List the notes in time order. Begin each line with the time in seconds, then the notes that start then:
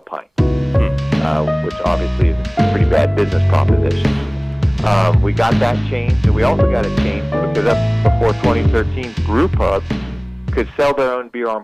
0.38 C#2 B3 D#4 E4 F#4, kick, ride
0.75 C#5, kick
0.98 ride
1.12 D#2, snare, hi-hat pedal, ride
1.47 D#5
1.70 muted upright bass stroke, ride
1.85 B1, ride
2.21 kick
2.44 muted upright bass stroke, ride
2.57 G1 A3 A#3 F4 F5, snare, hi-hat pedal, ride
2.80 kick, snare
2.93 G1 E5
3.18 ride
3.32 F#1, ride
3.68 G#3 A3 E4, kick
3.91 ride
4.05 C#2, snare, hi-hat pedal, ride
4.63 kick, ride
4.78 A1, ride
5.14 kick
5.36 muted upright bass stroke, ride
5.51 G#1, snare, hi-hat pedal, ride
5.73 snare
6.08 kick, ride
6.24 G1, kick, ride
6.59 C#5, kick
6.84 ride
6.97 D2, snare, hi-hat pedal, ride
7.32 E3 A3 B3 D5
7.55 ride
7.68 A1 E5, ride
8.05 F5, kick
8.29 muted upright bass stroke, ride
8.43 F1 G3 A3 D4, snare, hi-hat pedal, ride
8.65 kick, snare
9.03 muted upright bass stroke, ride
9.17 E1, ride
9.53 kick
9.76 ride
9.90 B1, snare, hi-hat pedal, ride
10.48 kick, ride